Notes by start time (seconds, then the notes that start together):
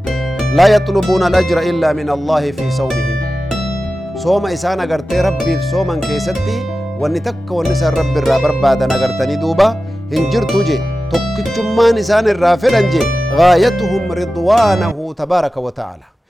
Already playing: E3 G3
0.04 C2 C3 G4 C5
0.37 C2 C4 D5
0.68 E3
1.00 G3 E5
1.30 E2 C3 C5
1.64 G4
1.94 E3
2.26 C4
2.58 C2 C3 G4 C5
2.89 C2 C4 D5
3.21 E3
3.51 G3 E5
3.83 E2 C3
4.15 G4
4.46 E3
4.79 C4
5.09 C2 C3 E4 C5
5.40 C2 D4 D5
5.73 E3
6.02 G3 E5
6.35 G2 C5
6.68 E4
6.99 E3
7.32 D4
7.63 C2 C3 E4 D5
7.96 C2 D4 C5
8.26 E3 C5
8.59 G3
8.90 G2 E5
9.22 E4
9.54 E3
9.87 D4
10.16 C2 C3 G4 C5
10.48 C2 C4 D5
10.79 E3
11.12 G3 E5
11.43 E2 C3 C5
11.76 G4
12.08 E3
12.39 C4
12.69 C2 C3 G4 C5
13.01 C2 C4 D5
13.33 E3
13.63 G3 C5
13.94 E2 C3
14.27 G4
14.57 G2 D3 E5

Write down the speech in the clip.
لا يطلبون الأجر إلا من الله في صومهم صوم إسان قرتي ربي في صوما كيستي ونتك ونسى الرب الرابر بعد نقرتني دوبا هنجر تجي تكتشما نسان الرافد أنجي غايتهم رضوانه تبارك وتعالى